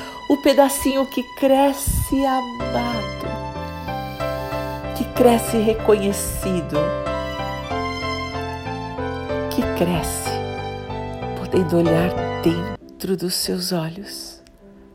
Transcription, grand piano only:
X:1
M:4/4
L:1/8
Q:1/4=94
K:C
V:1 name="Grand piano"
z8 | [Dce] [Dcd] [Dce] [Dcd] [Dcg] [Dce] [Dce] [Dce] | [Dce] [Dce] [Dce] [Dcd] [Dce] [Dcd] [Dce] [Dcg] | [CAf] [CAe] [CAf] [CAg] [CAB] [CAd] [CAe] [CAf] |
[B,Ag] [B,Ag] [B,Aa] [B,Ag] [B,AB] [B,Ad] [B,Af] [B,AB] |]
V:2 name="Grand piano" clef=bass
z8 | C,3 z4 z | C,3 z4 z | z8 |
G,,3 z4 z |]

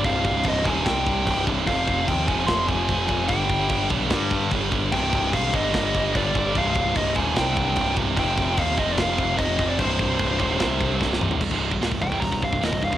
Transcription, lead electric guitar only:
X:1
M:4/4
L:1/16
Q:1/4=148
K:Cm
V:1 name="Lead electric guitar"
f4 e2 a2 g6 z2 | f4 g2 a2 c'2 a4 a2 | g6 z8 z2 | g4 f2 e6 d4 |
f4 e2 a2 g6 z2 | g4 f2 e d f4 e3 d | c12 z4 | z6 g2 b2 f2 e2 f2 |]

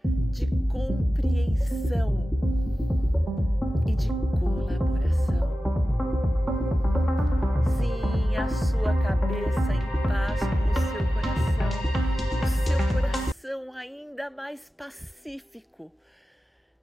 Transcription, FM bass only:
X:1
M:4/4
L:1/16
Q:"Swing 16ths" 1/4=126
K:Cm
V:1 name="FM bass" clef=bass
z3 C,, z2 G,,, B,,, z2 E,, C,, B,,, z2 C,, | z3 C,, z2 G,,, B,,, z C,, E,, z3 G,,, E,, | z3 C,, z2 G,,, B,,, z2 E,, C,, B,,, z2 C,, | z3 C,, z2 G,,, B,,, z C,, E,,3 C,, C,, D,, |
z3 C,, z2 G,,, B,,, z2 E,, C,, B,,, z2 C,, | z3 C,, z2 G,,, B,,, z C,, E,, z3 G,,, E,, | z3 C,, z2 G,,, B,,, z2 E,, C,, B,,, z2 C,, |]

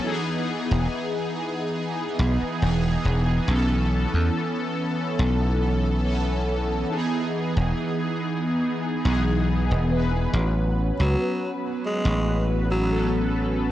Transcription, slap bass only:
X:1
M:4/4
L:1/16
Q:"Swing 16ths" 1/4=70
K:E
V:1 name="Slap bass" clef=bass
z3 E,,, z6 B,,, z E,,,2 E,,,2 | B,,,3 E,, z4 B,,,8 | z3 E,,, z6 B,,,3 E,,,3 | A,,,3 C,, z4 A,,,8 |]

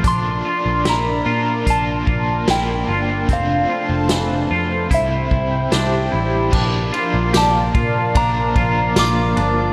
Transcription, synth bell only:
X:1
M:4/4
L:1/8
Q:1/4=74
K:Bblyd
V:1 name="Synth bell"
c'2 b2 a2 g2 | f4 e3 z | z2 a2 b2 d'2 |]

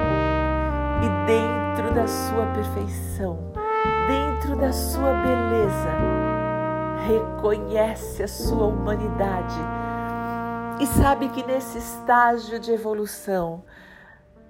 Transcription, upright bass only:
X:1
M:4/4
L:1/8
Q:"Swing" 1/4=53
K:Bb
V:1 name="Upright bass" clef=bass
C,,2 _G,,2 F,,3 z | D,,2- (3D,, F,, C,, =B,,,4 | B,,,8 |]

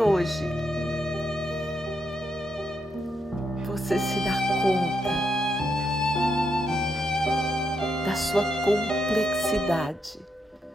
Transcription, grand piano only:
X:1
M:3/4
L:1/8
Q:1/4=55
K:Eb
V:1 name="Grand piano"
(3E,, B,, B, (3G B G (3B G B, | [K:Cm] C,, [CGe] [CGe] [CGe] D,, [=B,Ff] | E,, [CGe] [CGe] [CGe] [CGe] [CGe] |]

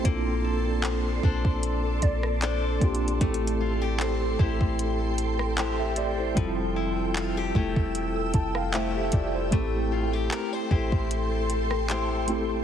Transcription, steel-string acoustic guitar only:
X:1
M:4/4
L:1/16
Q:"Swing 16ths" 1/4=76
K:Aphr
V:1 name="Steel-string acoustic guitar"
B,2 A2 c2 [DAc]6 [DAc]4 | A,2 F G c2 [EGc]6 [EGc]4 | F,2 E2 F G [A,EG]6 [A,EG]4 | A,2 F G B c [EGc]6 [EGc]4 |]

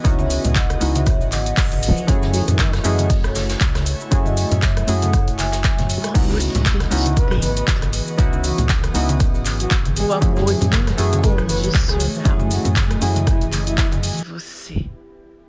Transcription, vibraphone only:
X:1
M:4/4
L:1/16
Q:"Swing 16ths" 1/4=118
K:F#dor
V:1 name="Vibraphone"
z [ce]2 z [df]2 z [ce]2 z [df]4- [df] z | [Ac]2 z4 [Fd]2 z [Ac] z6 | z [Fd]2 z e2 z [Af]2 z [eg]4- [eg] z | z16 |
z16 | z16 | z16 |]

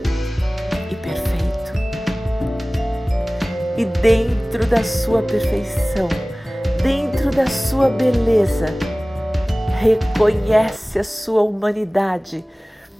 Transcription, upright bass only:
X:1
M:4/4
L:1/16
Q:"Swing 16ths" 1/4=89
K:Ador
V:1 name="Upright bass" clef=bass
A,,,4 E,,4 C,,3 z A,,,2 _B,,,2- | _B,,,4 =F,,4 B,,,4 B,,,2 A,,,2- | A,,,4 A,,4 F,,3 z A,,4 | G,,,4 D,,4 A,,,3 z _B,,,3 z |]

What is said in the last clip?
e perfeito. E dentro da sua perfeição, dentro da sua beleza, reconhece a sua humanidade